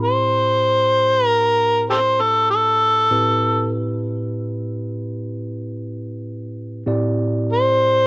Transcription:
Already playing: tine electric piano A2 C4 E4 G4 B5
0.02 harmonica C5
1.27 harmonica A#4
1.90 harmonica G4 A4 C5
2.21 harmonica A4
2.51 harmonica A4
3.11 tine electric piano A2 C4 E4 G4 B4
6.86 tine electric piano A2 C4 E4 G4 D5
7.53 harmonica C5

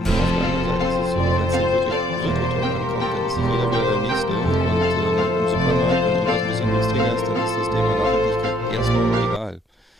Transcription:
Already playing: harp F3 C4 F4
0.01 timpani F2, harp A4, flute C6
0.05 double bass section F1, cello section F2, bassoon C4, french horn section C4 A4, clarinet F4, violin section G4, concert bass drum, crash
0.22 violin section A4
0.42 viola section C4 A4, violin section F5
0.80 viola section C4 A4, violin section C5 F5
1.15 double bass section F1, cello section F2, violin section D5
1.34 violin section C5
1.52 viola section C4 A4, violin section F5
1.90 viola section C4 A4, violin section D5 F5
2.08 harp E3
2.13 harp C4
2.17 harp G4
2.22 harp A#4
2.26 double bass section E1, cello section E2, french horn section G3 A#4, bassoon A#3, clarinet G4, violin section C5, flute C6
2.62 viola section C4 A#4, violin section G5
2.82 violin section A#4
3.01 viola section C4 A#4, violin section A4 G5
3.36 double bass section E1, cello section E2, violin section G4
3.72 viola section C4 A#4, violin section C5 G5
4.09 viola section C4 A#4, violin section A#4 G5
4.27 harp F3, violin section A4
4.32 harp C4
4.36 harp F4
4.41 cello section F2, harp A4
4.45 double bass section F1, timpani F2, french horn section F3 A4, bassoon A3, violin section G4, clarinet A4, flute C6
4.62 violin section A4
4.80 viola section C4 A4, violin section F5
5.18 viola section C4 A4, violin section C5 F5
5.53 double bass section F1, cello section F2, violin section D5
5.71 violin section C5
5.89 viola section C4 A4, violin section F5
6.27 viola section C4 A4, violin section D5 F5
6.45 harp A2
6.49 harp C4
6.54 harp F4
6.58 cello section A2, bassoon F3, harp A4, flute C6
6.62 double bass section A1, french horn section F3 A4, clarinet A4, violin section C5
6.98 viola section C4 A4, violin section F5
7.17 violin section A#4
7.35 viola section C4 A4, violin section A4 F5
7.70 double bass section A1, cello section A2, violin section F4
8.05 viola section C4 A4, violin section C5 F5
8.43 viola section C4 A4, violin section F5
8.60 harp A#2, violin section C5
8.64 harp D4
8.69 harp F4
8.73 french horn section F3 G4, harp G4, clarinet G4
8.77 double bass section A#1, cello section A#2, bassoon F3, violin section D5, flute D6
8.95 violin section A#4
9.13 viola section D4 G4, violin section F5

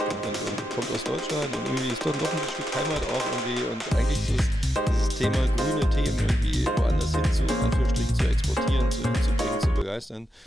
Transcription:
0.10 fingered electric bass A#1, grand piano G#3 G4 C5, kick, snare, closed hi-hat
0.23 snare, closed hi-hat
0.34 fingered electric bass A#1, snare, open hi-hat
0.47 fingered electric bass A#1, snare, closed hi-hat
0.58 grand piano G#3 D#4 G4 C5, kick, snare, closed hi-hat
0.71 snare, closed hi-hat
0.82 fingered electric bass C#2, snare, open hi-hat
0.95 snare, closed hi-hat
1.06 grand piano G#3 D#4 G4 C5, kick, snare, closed hi-hat
1.18 snare, closed hi-hat
1.30 snare, open hi-hat
1.42 fingered electric bass A#2, snare, closed hi-hat
1.53 grand piano G#3 D#4 G4 C5, kick, snare, closed hi-hat
1.66 snare, closed hi-hat
1.77 snare, open hi-hat
1.90 snare, closed hi-hat
2.01 fingered electric bass D#2, grand piano G#3 D#4 G4 C5, kick, snare, closed hi-hat
2.07 snare
2.14 snare, closed hi-hat
2.19 snare
2.25 fingered electric bass D#2, grand piano G#3 D#4 G4 C5, snare, open hi-hat
2.31 snare
2.37 fingered electric bass D#2, snare, closed hi-hat
2.43 snare
2.49 grand piano G#3 D#4 G4 C5, kick, snare, closed hi-hat
2.55 snare
2.61 snare, closed hi-hat
2.67 snare
2.72 fingered electric bass G#2, grand piano G#3 D#4 G4 C5, snare, open hi-hat
2.79 snare
2.85 snare, closed hi-hat
2.91 snare
2.96 grand piano G#3 D#4 G4 C5, kick, snare, closed hi-hat
3.02 snare
3.09 fingered electric bass A#1, snare, closed hi-hat
3.14 snare
3.20 grand piano G#3 D#4 G4 C5, snare, open hi-hat
3.26 snare
3.33 snare, closed hi-hat
3.38 snare
3.57 snare
3.80 snare
3.91 fingered electric bass G#1, grand piano G#3 D#4 G4 C5, kick, closed hi-hat, crash, shaker
4.04 closed hi-hat
4.15 fingered electric bass G#1, open hi-hat, shaker
4.28 fingered electric bass G#1, closed hi-hat, shaker
4.39 kick, clap, closed hi-hat, shaker
4.52 closed hi-hat, shaker
4.63 fingered electric bass C2, open hi-hat, shaker
4.76 grand piano G#3 D#4 G4 C5, closed hi-hat, shaker
4.87 grand piano G#3 D#4 G4 C5, kick, closed hi-hat, shaker
4.99 closed hi-hat
5.10 open hi-hat, shaker
5.23 fingered electric bass G#2, grand piano G#3 D#4 G4 C5, closed hi-hat, shaker
5.34 kick, clap, closed hi-hat, shaker
5.47 closed hi-hat, shaker
5.58 grand piano G#3 D#4 F4 C5, open hi-hat, shaker
5.71 shaker
5.82 fingered electric bass G#1, grand piano G#3 D#4 F4 C5, kick, closed hi-hat, shaker
5.95 closed hi-hat
6.06 fingered electric bass G#1, open hi-hat, shaker
6.18 fingered electric bass G#1, clap, closed hi-hat, shaker
6.30 kick, clap, closed hi-hat, shaker
6.42 closed hi-hat, shaker
6.53 fingered electric bass C2, open hi-hat, shaker
6.66 grand piano G#3 D#4 F4 C5, closed hi-hat, shaker
6.77 grand piano D#4 F4 C5, kick, closed hi-hat, shaker
6.90 fingered electric bass D#2, closed hi-hat
7.01 open hi-hat, shaker
7.14 grand piano G#3 D#4 F4 C5, closed hi-hat, shaker
7.25 kick, clap, closed hi-hat, shaker
7.38 closed hi-hat, shaker
7.49 grand piano A#3 C#4 G#4 C5, open hi-hat, shaker
7.61 fingered electric bass A#1, shaker
7.72 grand piano A#3 C#4 G#4 C5, kick, closed hi-hat, shaker
7.85 closed hi-hat
7.96 fingered electric bass A#1, open hi-hat, shaker
8.09 fingered electric bass A#1, closed hi-hat, shaker
8.20 kick, clap, closed hi-hat, shaker
8.33 closed hi-hat, shaker
8.44 fingered electric bass C#2, open hi-hat, shaker
8.56 grand piano A#3 C#4 G#4 C5, closed hi-hat, shaker
8.68 grand piano A#3 C#4 G#4 C5, kick, closed hi-hat, shaker
8.80 closed hi-hat
8.91 open hi-hat, shaker
9.04 fingered electric bass A#2, grand piano A#3 C#4 G#4 C5, closed hi-hat, shaker
9.15 kick, clap, closed hi-hat, shaker
9.28 closed hi-hat, shaker
9.39 grand piano G#3 D#4 F4 C#5, open hi-hat, shaker
9.52 shaker
9.63 fingered electric bass D#2, grand piano G#3 D#4 F4 C#5, kick, closed hi-hat, shaker
9.76 closed hi-hat

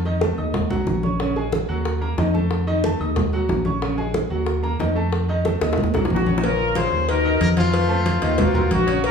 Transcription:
Already playing: fingered electric bass F2
0.05 upright piano D#3 D#4 D#5, high bongo, high conga
0.21 upright piano A3 A4 A5, high bongo, high conga
0.37 fingered electric bass D#2, upright piano D#4 D#5 D#6, high conga
0.54 high bongo, high conga, low conga
0.70 fingered electric bass C2, upright piano F#3 F#4 F#5, high bongo, high conga, low conga
0.87 fingered electric bass A#1, high bongo, low bongo, high conga
1.03 upright piano C#4 C#5 C#6, high bongo, high conga
1.19 upright piano C#3 C#4 C#5, high bongo, high conga
1.36 upright piano G#3 G#4 G#5, high bongo, high conga
1.52 high bongo, high conga
1.68 fingered electric bass D#2, upright piano F#3 F#4 F#5, high conga
1.85 high bongo, high conga
2.01 upright piano A#3 A#4 A#5, high bongo, high conga
2.17 fingered electric bass F2, upright piano D#3 D#4 D#5, high bongo, low bongo, high conga
2.34 upright piano A3 A4 A5, high bongo, high conga
2.51 high bongo, high conga
2.67 upright piano D#3 D#4 D#5, high bongo, high conga
2.84 upright piano A3 A4 A5, high bongo, high conga
3.00 fingered electric bass D#2, upright piano D#4 D#5 D#6, high conga
3.16 high bongo, high conga, low conga
3.33 upright piano F#3 F#4 F#5, high bongo, high conga
3.49 fingered electric bass A#1, high bongo, low bongo, high conga
3.65 upright piano C#4 C#5 C#6, high bongo, high conga
3.82 upright piano C#3 C#4 C#5, high bongo, high conga
3.98 upright piano G#3 G#4 G#5, high bongo, high conga
4.14 high bongo, high conga
4.30 fingered electric bass D#2, upright piano F#3 F#4 F#5, high conga
4.46 high bongo, high conga
4.63 upright piano A#3 A#4 A#5, high bongo, high conga
4.80 fingered electric bass F2, upright piano D#3 D#4 D#5, high bongo, low bongo, high conga
4.95 upright piano A3 A4 A5, high bongo
5.12 high bongo, high conga
5.29 upright piano D#3 D#4 D#5, high bongo, high conga
5.45 upright piano A3 A4 A5, high bongo, high conga
5.61 fingered electric bass D#2, upright piano D#4 D#5 D#6, high bongo
5.73 high bongo
5.78 high conga, low conga
5.84 low bongo
5.94 fingered electric bass C2, upright piano F#3 F#4 F#5, high bongo, high conga, low conga
6.05 low bongo
6.10 fingered electric bass A#1, horn section A#3 D#4 F#4, high conga
6.16 low bongo
6.26 upright piano C#4 C#5 C#6, high conga
6.38 low bongo
6.43 upright piano C#3 C#4 C#5, horn section C#4 F4 A#4, cowbell, high conga
6.59 high conga
6.75 upright piano F3 F4 G#4, horn section F4 G#4 C5, cowbell, high conga
6.91 fingered electric bass D#2, high conga
7.08 upright piano D#3 D#4 D#5, horn section D#4 F#4 A#4, cowbell, high conga
7.24 upright piano D#3 D#4 D#5, high conga
7.40 fingered electric bass F2, horn section A#4, cowbell, high conga
7.57 upright piano F3 F4 F5, horn section A3 C4 F4, cowbell, high conga
7.74 cowbell, high conga
7.89 upright piano A3 A4 C5, high conga
8.06 cowbell, high conga
8.22 fingered electric bass D#2, upright piano D#3 D#4 D#5, cowbell, high conga
8.38 upright piano F#3 F#4 A#4, cowbell, high conga, low conga
8.54 upright piano F#3 F#4 A#4, high conga, low conga
8.71 fingered electric bass A#1, horn section A#3 D#4 F#4, cowbell, high conga
8.87 upright piano C#3 C#4 C#5, cowbell
9.04 upright piano C#3 C#4 C#5, horn section C#4 F4 A#4, cowbell, high conga

